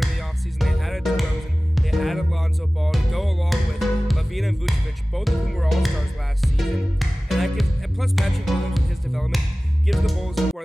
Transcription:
0.00 0.25 B1 medium
0.00 finger snap loud
0.00 kick loud
0.32 0.56 B1 medium
0.61 0.85 D#2 loud
0.61 0.93 F#3 medium
0.61 0.93 D#4 medium
0.61 0.93 A#4 medium
0.61 kick loud
0.90 1.39 A#1 medium
1.05 1.69 F#3 medium
1.05 1.70 D#4 medium
1.05 1.70 A#4 medium
1.19 finger snap loud
1.19 kick loud
1.48 1.97 D#2 loud
1.77 kick loud
1.93 2.67 F#3 medium
1.93 2.67 D#4 medium
1.93 2.68 A#4 medium
2.07 2.20 D#3 medium
2.22 2.58 D#2 medium
2.65 2.89 D#2 medium
2.94 3.18 G#1 loud
2.94 3.38 G#3 medium
2.94 3.38 F#4 medium
2.94 3.38 B4 medium
2.94 kick loud
3.23 3.72 D#2 medium
3.52 3.74 G#3 medium
3.52 3.74 F#4 medium
3.52 3.74 B4 medium
3.52 finger snap loud
3.52 kick loud
3.81 4.30 G#1 loud
3.81 4.67 G#3 medium
3.81 4.67 F#4 medium
3.81 4.68 B4 medium
4.10 kick loud
4.39 4.52 G#2 medium
4.55 4.91 G#1 medium
4.68 finger snap loud
4.68 kick loud
4.98 5.22 G#1 medium
5.27 5.51 F#1 loud
5.27 5.59 F#3 medium
5.27 5.59 E4 medium
5.27 5.59 A#4 medium
5.27 kick loud
5.56 6.05 C#2 medium
5.71 6.35 F#3 medium
5.71 6.36 E4 medium
5.71 6.36 A#4 medium
5.85 finger snap loud
5.85 kick loud
6.14 6.63 F#1 loud
6.43 kick loud
6.59 7.29 F#3 medium
6.59 7.31 E4 medium
6.59 7.31 A#4 medium
6.73 6.85 F#2 medium
6.88 7.24 F#1 medium
7.01 finger snap loud
7.01 kick loud
7.31 7.55 B1 medium
7.31 8.01 F#3 medium
7.31 8.01 C#4 medium
7.31 8.02 B4 loud
7.60 7.84 B1 loud
7.60 kick loud
7.89 8.38 F#2 medium
8.18 8.40 F#3 medium
8.18 8.40 C#4 medium
8.18 8.40 B4 medium
8.18 finger snap loud
8.18 kick loud
8.47 8.96 B1 medium
8.47 9.33 F#3 medium
8.47 9.33 C#4 medium
8.47 9.34 B4 medium
8.77 kick loud
9.06 9.19 B2 medium
9.21 9.57 B1 medium
9.34 finger snap loud
9.34 kick loud
9.64 9.88 D2 medium
9.93 10.17 D#2 loud
9.93 10.25 F#3 medium
9.93 10.25 D#4 medium
9.93 10.25 A#4 loud
9.93 kick loud
10.09 closed hi-hat medium
10.22 10.51 A#1 medium
10.37 10.51 F#3 medium
10.37 10.51 D#4 medium
10.37 10.51 A#4 medium
10.37 closed hi-hat medium

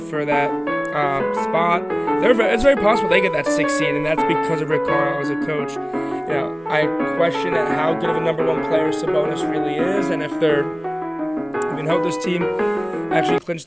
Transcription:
0.00 0.13 E3 medium
0.14 0.31 D3 medium
0.32 0.49 C#3 medium
0.32 0.54 A4 medium
0.50 0.67 D3 medium
0.67 0.89 E3 medium
0.67 1.18 C#5 medium
1.02 1.20 F#3 medium
1.20 1.37 G#3 medium
1.20 1.37 B4 medium
1.37 1.54 A3 medium
1.37 1.88 A4 medium
1.55 1.72 G#3 medium
1.73 1.90 F#3 medium
1.90 2.07 E3 medium
1.90 2.07 G#4 medium
2.07 2.29 D3 medium
2.07 2.25 A4 medium
2.25 2.42 E4 medium
2.42 2.64 F#3 medium
2.42 2.64 F#4 medium
2.77 3.45 E3 medium
2.77 2.94 G#4 medium
2.94 3.12 A4 medium
3.11 3.33 B4 medium
3.46 4.15 D3 medium
3.46 3.64 D5 medium
3.63 3.81 C#5 medium
3.81 4.04 B4 medium
4.17 4.86 C#3 medium
4.17 4.33 A4 medium
4.35 4.57 A4 medium
4.71 4.88 B4 medium
4.88 5.10 E3 medium
4.88 5.57 C#5 medium
5.23 5.41 D3 medium
5.41 5.57 C#3 medium
5.59 5.81 C#3 medium
5.59 5.76 G#4 medium
5.76 5.93 F#4 medium
5.93 6.15 C#3 medium
5.93 6.11 E4 medium
6.11 6.29 F#4 medium
6.30 6.81 E3 medium
6.30 6.52 G#4 medium
6.66 6.82 A4 medium
6.82 6.99 D#3 medium
6.82 6.99 B4 medium
6.99 7.51 C#3 medium
6.99 7.17 C#5 medium
7.17 7.34 B4 medium
7.34 7.52 A4 medium
7.52 7.70 B2 medium
7.52 7.69 G#4 medium
7.70 7.87 C#3 medium
7.70 7.92 F#4 medium
7.87 8.04 A2 medium
8.04 8.26 B2 medium
8.04 8.26 A4 medium
8.39 8.57 C3 medium
8.39 8.48 G#4 medium
8.48 8.56 A4 medium
8.56 8.74 C#3 medium
8.56 8.64 G#4 medium
8.63 8.72 A4 medium
8.71 8.96 D#3 medium
8.71 8.80 G#4 medium
8.79 8.87 A4 medium
8.85 9.08 G#4 medium
9.07 9.25 F#3 medium
9.07 9.17 F#4 medium
9.15 9.25 G#4 medium
9.24 9.43 E3 medium
9.24 9.33 F#4 medium
9.33 9.41 G#4 medium
9.40 9.65 D#3 medium
9.40 9.49 F#4 medium
9.48 9.57 G#4 medium
9.56 9.78 F#4 medium
9.79 9.95 C#3 medium
9.79 9.86 E4 medium
9.86 9.93 F#4 medium
9.93 10.18 C#3 medium
9.93 10.48 E4 medium
10.31 10.49 D#3 medium
10.49 11.17 E3 medium
10.49 10.71 G#4 medium
10.84 11.01 F#4 medium
11.01 11.19 E4 medium
11.19 11.36 D#3 medium
11.19 11.41 D#4 medium
11.37 11.54 C#3 medium
11.54 11.71 B2 medium
11.54 11.76 G#4 medium
11.71 11.89 C#3 medium
11.89 12.11 D#3 medium
11.89 12.40 B4 medium
12.24 12.41 E3 medium
12.41 12.58 F#3 medium
12.41 12.58 A#4 medium
12.59 12.76 G#3 medium
12.59 13.10 G#4 medium
12.76 12.93 F#3 medium
12.93 13.10 E3 medium
13.11 13.28 D#3 medium
13.11 13.28 F#4 medium
13.29 13.38 C#3 medium
13.29 13.38 G#4 medium

